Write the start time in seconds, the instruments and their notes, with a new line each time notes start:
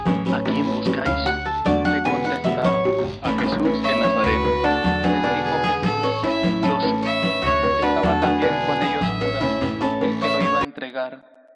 Already playing: cuban tres G#4
0.05 upright bass A1, nylon-string guitar E3 A3 C#4 E4, high bongo, low bongo, high conga, short guiro
0.25 nylon-string guitar A3 C#4 E4, high bongo, high conga, short guiro
0.45 nylon-string guitar E3 A3 C#4 E4, high bongo, high conga, long guiro
0.65 nylon-string guitar A3 C#4 E4, high bongo, high conga
0.84 nylon-string guitar E3 A3 C#4 E4, high bongo, high conga, short guiro
1.05 upright bass D2, nylon-string guitar A3 C#4 E4, cuban tres F5, high conga, low conga, short guiro
1.25 cuban tres F#5, muted nylon-string guitar stroke, high bongo, high conga, long guiro
1.45 cuban tres A4, high bongo, high conga
1.65 upright bass E2, nylon-string guitar D3 A3 D4 F#4, cuban tres D5, high bongo, low bongo, high conga, short guiro
1.84 nylon-string guitar A3 D4 F#4, cuban tres F#5, high bongo, high conga, short guiro
2.04 nylon-string guitar B2 D3 G#3 B3 E4, cuban tres G#5, high bongo, high conga, long guiro
2.25 nylon-string guitar G#3 B3 E4, cuban tres F#5, high bongo, high conga
2.44 nylon-string guitar B2 D3 G#3 B3 E4, cuban tres E5, high bongo, high conga, short guiro
2.63 upright bass A1, nylon-string guitar G#3 B3 E4, cuban tres C#5, high conga, short guiro
2.84 muted nylon-string guitar stroke, high bongo, long guiro
2.98 high bongo
3.03 upright bass G#1, low conga
3.24 upright bass A1, nylon-string guitar E3 A3 C#4 E4, short guiro
3.38 low bongo
3.43 nylon-string guitar A3 C#4 E4, low conga, short guiro
3.52 low bongo
3.63 nylon-string guitar E3 A3 C#4 E4, cowbell, high conga, long guiro
3.83 cuban tres C#5, fiddle E5, high conga
4.03 nylon-string guitar E3 A3 C#4 E4, fiddle C#5, cowbell, high conga, short guiro
4.23 upright bass D2, cuban tres F#4, fiddle B4, cowbell, high conga, low conga, short guiro
4.43 muted nylon-string guitar stroke, cowbell, high conga, low conga, long guiro
4.63 nylon-string guitar A3 D4 F#4, cuban tres D4, fiddle A4, cowbell, high conga
4.83 upright bass E2, nylon-string guitar D3 A3 D4 F#4, cowbell, high conga, short guiro
5.03 nylon-string guitar A3 D4 F#4, fiddle G#4, cuban tres B4, cowbell, high conga, short guiro
5.23 nylon-string guitar B2 D3 G#3 B3 E4, cuban tres D4, cowbell, long guiro
5.43 fiddle G#4, high conga
5.63 nylon-string guitar D3 G#3 B3 E4, cuban tres G#4, cowbell, high conga, short guiro
5.82 upright bass A1, fiddle A4, cowbell, high conga, short guiro
6.03 cuban tres C#5, muted nylon-string guitar stroke, cowbell, high conga, long guiro
6.22 upright bass G#1, nylon-string guitar A3 C#4 E4, cuban tres E4, fiddle E5, cowbell, high conga
6.42 upright bass A1, nylon-string guitar E3 A3 C#4 E4, cowbell, high conga, short guiro
6.63 nylon-string guitar A3 C#4 E4, cuban tres A4, high conga, short guiro
6.82 nylon-string guitar E3 A3 C#4 E4, cowbell, long guiro
7.02 cuban tres C#5, fiddle E5, high conga
7.22 nylon-string guitar E3 A3 C#4 E4, cowbell, high conga, short guiro
7.42 upright bass D2, cuban tres F#4, cowbell, high conga, low conga, short guiro
7.46 fiddle C#5
7.62 muted nylon-string guitar stroke, cowbell, high conga, low conga, long guiro
7.82 nylon-string guitar A3 D4 F#4, cuban tres D4, fiddle B4, cowbell, high conga
8.02 upright bass E2, nylon-string guitar D3 A3 D4 F#4, fiddle A4, cowbell, high conga, short guiro
8.22 nylon-string guitar A3 D4 F#4, fiddle G#4, cuban tres B4, cowbell, high conga, short guiro
8.42 nylon-string guitar B2 D3 G#3 B3 E4, cuban tres D4, cowbell, high conga, long guiro
8.62 high conga
8.81 nylon-string guitar D3 G#3 B3 E4, cuban tres G#4, cowbell, high conga, short guiro
9.01 upright bass A1, fiddle E5, cowbell, high conga, short guiro
9.21 cuban tres C#5, muted nylon-string guitar stroke, cowbell, long guiro
9.40 upright bass G#1, nylon-string guitar A3 C#4 E4, cuban tres E4, cowbell, low conga
9.60 upright bass A1, nylon-string guitar E3 A3 C#4 E4, cowbell, low conga, short guiro
9.80 nylon-string guitar A3 C#4 E4, cuban tres A4, low conga, short guiro
10.01 nylon-string guitar E3 A3 C#4 E4, cowbell, high conga, long guiro
10.20 cuban tres C#5, fiddle E5, high conga
10.40 nylon-string guitar E3 A3 C#4 E4, fiddle C#5, cowbell, high conga, short guiro
10.60 upright bass D2, cuban tres F#4, cowbell, high conga, low conga, short guiro